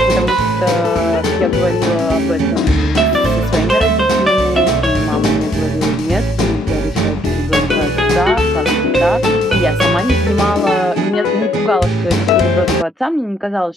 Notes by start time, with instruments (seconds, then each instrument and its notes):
Already playing: upright bass A1
0.00 hollow-body jazz guitar C5
0.10 steel-string acoustic guitar D3 A3 C4 F#4 A4, snare, closed hi-hat
0.27 hollow-body jazz guitar B4, open hi-hat
0.38 upright bass A1, steel-string acoustic guitar C#3 E3 A3 C#4 G4, kick, open hi-hat
0.66 steel-string acoustic guitar C#3 E3 A3 C#4 G4, electric slide guitar B4, snare, closed hi-hat
0.84 electric slide guitar A4, open hi-hat
0.95 upright bass E2, steel-string acoustic guitar C#3 E3 A3 C#4 G4, electric slide guitar E4, kick, open hi-hat
1.13 electric slide guitar B4
1.23 steel-string acoustic guitar C#3 E3 A3 C#4 G4, electric slide guitar A4, snare, closed hi-hat
1.41 honky-tonk piano A3 B3 C#4 G4, electric slide guitar E4
1.53 upright bass A1, steel-string acoustic guitar C#3 E3 A3 C#4 G4, electric slide guitar B4, kick, open hi-hat
1.70 electric slide guitar A4
1.81 steel-string acoustic guitar C#3 E3 A3 C#4 G4, electric slide guitar E4, snare, closed hi-hat
1.99 electric slide guitar C#4, open hi-hat
2.10 upright bass E2, steel-string acoustic guitar C#3 E3 A3 C#4 G4, kick, open hi-hat
2.39 steel-string acoustic guitar C#3 E3 A3 C#4 G4
2.55 honky-tonk piano F#3 C4 D4 E4, snare
2.67 upright bass D2, steel-string acoustic guitar D3 A3 C4 F#4 A4, kick, crash
2.95 steel-string acoustic guitar D3 A3 C4 F#4 A4, hollow-body jazz guitar E5, snare, closed hi-hat
3.11 honky-tonk piano F#3 C4 D4 E4, open hi-hat
3.15 hollow-body jazz guitar D5
3.24 upright bass A1, steel-string acoustic guitar D3 A3 C4 F#4 A4, hollow-body jazz guitar C5, kick, open hi-hat
3.43 hollow-body jazz guitar B4
3.52 steel-string acoustic guitar D3 A3 C4 F#4 A4, snare, closed hi-hat
3.70 hollow-body jazz guitar C5, open hi-hat
3.80 upright bass D2, steel-string acoustic guitar D3 A3 C4 F#4 A4, hollow-body jazz guitar E5, kick, open hi-hat
3.99 hollow-body jazz guitar C5
4.09 steel-string acoustic guitar D3 A3 C4 F#4 A4, snare, closed hi-hat
4.26 hollow-body jazz guitar D5, open hi-hat
4.38 upright bass C2, steel-string acoustic guitar D3 A3 C4 F#4 A4, kick, open hi-hat
4.54 honky-tonk piano F#3 C4 D4 E4, hollow-body jazz guitar E5
4.66 upright bass B1, steel-string acoustic guitar D3 A3 C4 F#4 A4, snare, closed hi-hat
4.83 hollow-body jazz guitar C#5, open hi-hat
4.95 upright bass A1, steel-string acoustic guitar C#3 E3 A3 C#4 G4, kick, open hi-hat
5.12 honky-tonk piano A3 B3 C#4 G4
5.24 steel-string acoustic guitar C#3 E3 A3 C#4 G4, snare, closed hi-hat
5.41 open hi-hat
5.52 upright bass E1, steel-string acoustic guitar C#3 E3 A3 C#4 G4, kick, open hi-hat
5.81 steel-string acoustic guitar C#3 E3 A3 C#4 G4, snare, closed hi-hat
5.99 open hi-hat
6.09 upright bass A1, steel-string acoustic guitar C#3 E3 A3 C#4 G4, kick, open hi-hat
6.38 steel-string acoustic guitar C#3 E3 A3 C#4 G4, honky-tonk piano A3 B3 C#4 G4, snare, closed hi-hat
6.67 upright bass G1, steel-string acoustic guitar C#3 E3 A3 C#4 G4, kick, open hi-hat
6.95 upright bass F#1, steel-string acoustic guitar C#3 E3 A3 C#4 G4, snare, closed hi-hat
7.24 upright bass E1, steel-string acoustic guitar E3 B3 D4 G#4, honky-tonk piano G#3 D4 E4 F#4, kick, open hi-hat
7.53 steel-string acoustic guitar E3 B3 D4 G#4, hollow-body jazz guitar C#5, snare, closed hi-hat
7.69 honky-tonk piano G#3 D4 E4 F#4, hollow-body jazz guitar B4, open hi-hat
7.81 upright bass B1, steel-string acoustic guitar E3 B3 D4 G#4, kick, open hi-hat
7.98 hollow-body jazz guitar G#4
8.09 steel-string acoustic guitar E3 B3 D4 G#4, snare, closed hi-hat
8.26 hollow-body jazz guitar F#4
8.37 upright bass D2, steel-string acoustic guitar D3 A3 C4 F#4 A4, hollow-body jazz guitar A4, kick, open hi-hat
8.66 steel-string acoustic guitar D3 A3 C4 F#4 A4, hollow-body jazz guitar B4, snare, closed hi-hat
8.83 honky-tonk piano C4 D4 E4 F#4
8.95 upright bass A1, steel-string acoustic guitar D3 A3 C4 F#4 A4, hollow-body jazz guitar C5, kick, open hi-hat
9.23 steel-string acoustic guitar D3 A3 C4 F#4 A4, hollow-body jazz guitar A4, snare, closed hi-hat
9.41 open hi-hat
9.51 upright bass A1, steel-string acoustic guitar C#3 E3 A3 C#4 G4, hollow-body jazz guitar B4, kick, open hi-hat
9.80 steel-string acoustic guitar C#3 E3 A3 C#4 G4, hollow-body jazz guitar C#5, snare, closed hi-hat
9.98 open hi-hat
10.09 upright bass E2, steel-string acoustic guitar C#3 E3 A3 C#4 G4, hollow-body jazz guitar B4, kick, open hi-hat
10.27 hollow-body jazz guitar A4
10.37 steel-string acoustic guitar C#3 E3 A3 C#4 G4, snare, closed hi-hat
10.56 honky-tonk piano D4 E4 F#4 G#4, open hi-hat
10.67 steel-string acoustic guitar E3 B3 D4 G#4, hollow-body jazz guitar G#4
10.95 steel-string acoustic guitar E3 B3 D4 G#4, honky-tonk piano D4 E4 F#4 G#4
11.13 electric slide guitar F#4
11.24 steel-string acoustic guitar E3 B3 D4 G#4, electric slide guitar B4
11.42 electric slide guitar C#5
11.53 steel-string acoustic guitar E3 B3 D4 G#4, electric slide guitar G#4
11.82 upright bass A2, steel-string acoustic guitar C#3 E3 A3 C#4 G4, kick, ride
12.10 upright bass G2, steel-string acoustic guitar C#3 E3 A3 C#4 G4, kick, snare, hi-hat pedal, ride
12.27 honky-tonk piano B3 C#4 E4 G4 A4, electric slide guitar E5, ride
12.39 upright bass F#2, steel-string acoustic guitar C#3 E3 A3 C#4 G4, electric slide guitar C5, kick, ride
12.68 upright bass E2, steel-string acoustic guitar C#3 E3 A3 C#4 G4, kick, snare, hi-hat pedal, ride